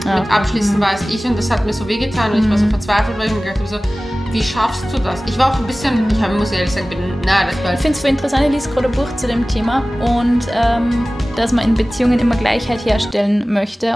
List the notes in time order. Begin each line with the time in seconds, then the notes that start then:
Already playing: A#3 D#4 F#4
0.16 D#2 G#4
0.30 D#2
0.44 D#2 F#4, kick
0.58 G#4
0.72 D#2
1.01 D#2, snare
1.29 F#1 A#3 C#4 F#4 A#4
1.57 A#4, kick
1.72 F#1
2.00 F#1
2.14 F#1, snare
2.42 F#1
2.56 F#1
2.71 F#1, kick
2.99 F#1 C#5, kick
3.27 F#1, snare
3.55 F#2 G#4, kick
3.84 F#1 C#3 F#3 A#3 C#4 F#4 A#4 A#5, kick, crash
3.98 F#5
4.12 F#1 C#4
4.26 F#1 A#5
4.40 F#1 F#4 F#5, kick, snare
4.54 C#4
4.69 F#1 A#5
4.83 F#1 F#5
4.97 F#1 G#4, kick
5.11 A#5
5.25 F#1
5.39 F#1 C#4
5.54 F#1 A#4 A#5, kick, snare
5.68 F#5
5.82 E1 C#4 B4
5.96 A#5
6.10 F#1 A#3 C#4 G#4 C#5 F#5, kick
6.24 C#4
6.39 F#1 A#5
6.53 F#1 F#5
6.67 F#1 C#4, kick, snare
6.81 A#5
6.95 F#1
7.09 F#1 C#4
7.23 F#1 A#5, kick
7.38 F#5
7.52 F#1 C#4 C#5
7.66 F#1 A#5
7.80 F#1 F#5, kick, snare
7.94 C#4
8.08 F#1 G#4
8.22 F#5
8.37 G#1 D#3 G#3 B3 D#4 G#4 A#4 B5, kick
8.51 G#5
8.65 G#1 D#4
8.79 G#1 B5
8.93 G#1 F#4 G#5, kick, snare
9.07 D#4
9.22 G#1 B5
9.36 G#1 G#5
9.50 G#1 G#4, kick
9.64 B5
9.78 G#1
9.92 G#1 D#4
10.06 G#1 A#4 B5, kick, snare
10.21 G#5
10.35 F#1 D#4 B4
10.49 B5
10.63 G#1 B3 D#4 G#4 C#5 G#5, kick, closed hi-hat
10.77 D#4
10.91 G#1 B5, closed hi-hat
11.05 G#1 G#5, closed hi-hat
11.19 G#1 D#4, kick, snare, closed hi-hat
11.34 B5
11.48 G#1, closed hi-hat
11.62 G#1 D#4, closed hi-hat
11.76 G#1 B5, kick, closed hi-hat
11.90 G#5
12.04 G#1 D#4 B4, closed hi-hat
12.19 G#1 B5, closed hi-hat
12.33 G#1 G#5, kick, snare, closed hi-hat
12.47 D#4
12.61 E1 G#4, closed hi-hat
12.75 G#5, closed hi-hat
12.89 F#1 C#3 F#3 A#3 C#4 F#4 A#4 A#5, kick, closed hi-hat
13.04 F#5